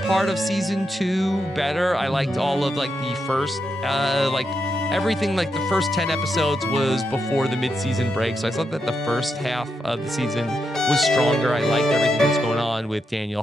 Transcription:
X:1
M:2/4
L:1/16
Q:1/4=109
K:D
V:1 name="Violin"
e'2 a2 g4 | f6 g2 | f2 d'2 c'4 | b6 =c'2 |
b4 g2 z2 | b4 c'2 b2 | c' a g2 f4 | e6 c2 |
d4 z4 | d g d g d g d z | c e c e c e c e | A2 z6 |]
V:2 name="Violin"
c6 z2 | B4 A2 c2 | d4 A4 | B2 c2 d4 |
e4 d2 c2 | B2 d6 | c4 c2 A2 | B2 B2 c4 |
f6 z2 | z2 d2 g2 f2 | e2 c2 d2 e2 | d2 z6 |]
V:3 name="Viola"
c6 z2 | F,6 G,2 | F,2 D2 C4 | G4 F4 |
D8 | D2 D2 E2 E2 | E2 E2 F2 F2 | G2 G2 G2 G2 |
F2 F2 F2 F2 | G _B G B G B G B | G A G A G A G A | F2 z6 |]
V:4 name="Cello" clef=bass
A,,6 z2 | F,,6 G,,2 | F,,2 D,2 C,4 | G,,4 A,,4 |
G,,8 | G,,4 G,,4 | A,,4 A,,4 | G,,4 A,,4 |
D,4 D,4 | D,4 D,4 | D,4 D,4 | D,2 z6 |]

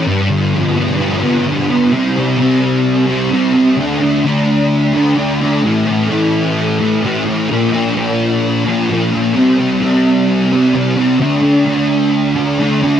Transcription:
X:1
M:4/4
L:1/8
Q:1/4=129
K:Gmix
V:1 name="Distorted electric guitar"
G,, D, F, B, F B, D, B, | [K:Dm] [C,G,C] [G,C] [C,G,C]3 [G,C] [C,G,C] [G,C] | [D,A,D] [A,D] [D,A,D]3 [A,D] [D,A,D] [A,D] | [A,,E,A,] [E,A,] [A,,E,A,]3 [E,A,] [A,,E,A,] [E,A,] |
[B,,F,B,] [F,B,] [B,,F,B,]3 [F,B,] [B,,F,B,] [F,B,] | [C,G,C] [G,C] [C,G,C]3 [G,C] [C,G,C] [G,C] | [D,A,D] [A,D] [D,A,D]3 [A,D] [D,A,D] [A,D] |]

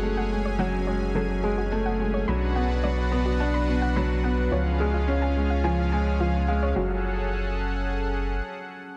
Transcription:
X:1
M:4/4
L:1/16
Q:1/4=107
K:F#m
V:1 name="Synth arpeggio sound"
z f z c f z c z A z G F z f z c | b z f z d z B F z b z f b z f z | c z G ^E z g z ^e g z g z E z e c | F2 z12 z2 |]
V:2 name="Analog synth pad"
[CGg]16 | [DFBf]16 | [C^EG^e]16 | [CGAf]16 |]
V:3 name="Felt piano" clef=bass
A,2 G,2 F,2 G,2 F,2 G,2 A,2 G,2 | F,2 B,2 F,2 B,2 D2 B,2 F,2 B,2 | ^E,2 G,2 C2 G,2 E,2 G,2 E,2 G,2 | F,2 z12 z2 |]
V:4 name="Sub bass" clef=bass
F,,,16 | B,,,16 | C,,16 | F,,,12 z4 |]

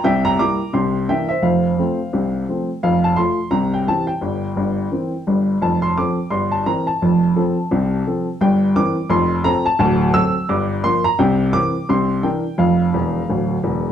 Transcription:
X:1
M:4/4
L:1/8
Q:"Swing" 1/4=172
K:F
V:1 name="Upright piano"
[eg] [gb] [bd']2 [gc']2 [eg] [ce] | [cf]6 z2 | f a c'2 b g a g- | g6- g z |
a c' d'2 c' a b a- | a6- a z | g2 d'2 c'2 b a | a2 e'2 d'2 c' b |
g2 d'2 c'2 g2 | f6 z2 |]
V:2 name="Upright piano" clef=bass
[C,,C,]2 [G,B,E]2 [C,,C,]2 [E,B,D]2 | [F,,,F,,]2 [F,A,C]2 [C,,C,]2 [F,A,C]2 | [F,,,F,,]2 [F,A,F]2 [C,,C,]2 [E,CG]2 | [G,,,G,,]2 [G,,,G,,]2 [E,CB]2 [G,,,G,,]2 |
[F,,,F,,]2 [F,CA]2 [G,,,G,,]2 [E,CB]2 | [F,,,F,,]2 [F,CA]2 [C,,C,]2 [F,CA]2 | [G,,,G,,]2 [E,CB]2 [F,,,F,,]2 [F,CA]2 | [D,,,D,,]2 [^F,CA]2 [G,,,G,,]2 [=F,B,B]2 |
[C,,C,]2 [E,CB]2 [C,,C,]2 [E,DB]2 | [F,,,F,,]2 [E,,,E,,]2 [D,,,D,,]2 [E,,,E,,]2 |]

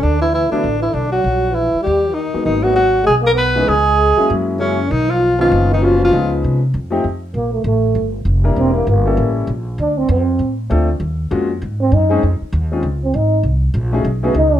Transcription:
X:1
M:4/4
L:1/8
Q:"Swing" 1/4=197
K:F#
V:1 name="Tenor saxophone"
=D =E E D2 E D F- | F2 =E2 =G2 D2 | D F F2 G A B2 | G4 z2 C2 |
D E2 E2 D E E- | E z6 z | [K:Dphr] z8 | z8 |
z8 | z8 | z8 | z8 |]
V:2 name="Grand piano"
z3 [F,=A,B,=D=E] z4 | z6 z [F,G,A,B,D]- | [F,G,A,B,D] [F,G,A,B,D] z4 z [=E,G,B,CD] | z3 [F,G,A,C=E]3 [F,G,A,CE] z |
z3 [D,A,B,CD]3 [F,A,B,CE]2 | [E,G,B,CD]3 z2 [=F,=A,=C_E=G] z2 | [K:Dphr] z6 z [G,B,D=EB]- | [G,B,D=EB]2 z [G,B,_DEA]3 z2 |
z6 [A,CDFA] z | z2 [_A,B,_DF_G] z4 [A,CDE_A] | z3 [_A,C_DEF] z4 | z3 [A,_DE_G_A] z [=A,^C^D^F^G] z2 |]
V:3 name="Trombone" clef=bass
=D, =E, E, D,2 E, D, F,- | F,2 =E,2 =G,2 D,2 | D, F, F,2 G, A, B,2 | G,4 z2 C,2 |
D, E,2 E,2 D, E, E,- | E, z6 z | [K:Dphr] B, A, A,3 z3 | C B, B,3 z3 |
D C C3 z3 | z4 z C E2 | z4 z C E2 | z4 z =B, ^D2 |]
V:4 name="Upright bass" clef=bass
=D,,3 z =A,,,2 B,,,2 | A,,,3 z D,,3 z | G,,,4 B,,,4 | C,,3 z F,,4 |
B,,,4 F,,,4 | C,,2 ^B,,2 =F,,2 F,,2 | [K:Dphr] B,,,2 A,,,2 G,,,2 F,,,2 | =E,,,2 G,,,2 A,,,2 B,,,2 |
D,,2 F,,2 A,,2 D,,2 | E,,2 F,,2 _A,,2 _G,,2 | F,, z E,,2 _D,,2 _A,,,2 | C,,2 B,,,2 =B,,,2 ^C,,2 |]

